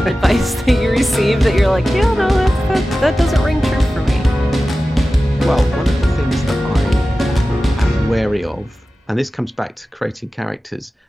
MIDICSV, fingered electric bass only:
0, 0, Header, 1, 2, 480
1, 0, Start_track
1, 0, Key_signature, 6, "major"
1, 0, Tempo, 446097
1, 735, Time_signature, 4, 2, 24, 8
1, 11118, End_track
2, 0, Start_track
2, 0, Title_t, "Fingered electric bass"
2, 0, Program_c, 0, 33
2, 259, Note_on_c, 0, 30, 103
2, 460, Note_off_c, 0, 30, 0
2, 740, Note_on_c, 0, 28, 92
2, 1146, Note_off_c, 0, 28, 0
2, 1210, Note_on_c, 0, 37, 97
2, 1620, Note_off_c, 0, 37, 0
2, 1701, Note_on_c, 0, 35, 85
2, 2106, Note_off_c, 0, 35, 0
2, 2179, Note_on_c, 0, 44, 93
2, 2430, Note_off_c, 0, 44, 0
2, 2470, Note_on_c, 0, 30, 89
2, 2626, Note_off_c, 0, 30, 0
2, 2653, Note_on_c, 0, 32, 107
2, 3062, Note_off_c, 0, 32, 0
2, 3124, Note_on_c, 0, 29, 95
2, 3536, Note_off_c, 0, 29, 0
2, 3612, Note_on_c, 0, 30, 91
2, 4021, Note_off_c, 0, 30, 0
2, 4086, Note_on_c, 0, 32, 98
2, 4342, Note_off_c, 0, 32, 0
2, 4384, Note_on_c, 0, 36, 96
2, 4543, Note_off_c, 0, 36, 0
2, 4570, Note_on_c, 0, 37, 116
2, 5047, Note_off_c, 0, 37, 0
2, 5047, Note_on_c, 0, 39, 90
2, 5458, Note_off_c, 0, 39, 0
2, 5527, Note_on_c, 0, 37, 97
2, 5938, Note_off_c, 0, 37, 0
2, 6005, Note_on_c, 0, 35, 98
2, 6262, Note_off_c, 0, 35, 0
2, 6302, Note_on_c, 0, 29, 93
2, 6461, Note_off_c, 0, 29, 0
2, 6486, Note_on_c, 0, 30, 105
2, 6965, Note_off_c, 0, 30, 0
2, 6965, Note_on_c, 0, 32, 94
2, 7377, Note_off_c, 0, 32, 0
2, 7448, Note_on_c, 0, 30, 82
2, 7703, Note_off_c, 0, 30, 0
2, 7746, Note_on_c, 0, 37, 87
2, 7903, Note_off_c, 0, 37, 0
2, 7925, Note_on_c, 0, 34, 95
2, 8182, Note_off_c, 0, 34, 0
2, 8219, Note_on_c, 0, 29, 92
2, 8379, Note_off_c, 0, 29, 0
2, 8409, Note_on_c, 0, 30, 97
2, 8688, Note_off_c, 0, 30, 0
2, 11118, End_track
0, 0, End_of_file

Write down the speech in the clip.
of advice that you received that you're like, yeah, no, that's that that doesn't ring true for me? Well, one of the things that I am wary of, and this comes back to creating characters,